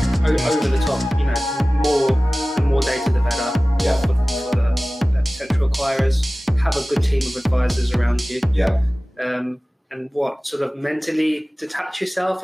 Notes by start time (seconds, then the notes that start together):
Already playing: C#4 A#4 F5
0.01 B1, tambourine, shaker
0.13 D#4 B4 G#5, kick, tambourine, shaker
0.26 tambourine, shaker
0.38 B2, open hi-hat
0.50 tambourine, shaker
0.62 kick, snare, shaker
0.75 tambourine, shaker
0.86 B1, cross-stick, open hi-hat
0.99 tambourine, shaker
1.11 C#4 A#4, kick
1.36 open hi-hat
1.60 kick
1.84 open hi-hat
2.09 D#4 F#5, kick
2.33 open hi-hat
2.57 kick
2.82 C#4 F5, open hi-hat
3.06 kick
3.31 open hi-hat
3.55 kick
3.79 kick, open hi-hat
4.04 B3 G#4 D#5, kick
4.28 open hi-hat
4.53 kick
4.77 open hi-hat
5.01 kick
5.26 open hi-hat
5.50 kick
5.74 open hi-hat
5.99 kick
6.23 open hi-hat
6.48 kick
6.72 open hi-hat
6.96 kick
7.21 open hi-hat
7.45 kick
7.70 kick, open hi-hat
7.94 kick
8.19 open hi-hat
8.43 kick
8.67 kick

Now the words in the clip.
o- over the top. You know, more the more data, the better yeah, for for the uh, potential acquirers. Have a good team of advisors around you. yeah. Um, and what sort of mentally detach yourself?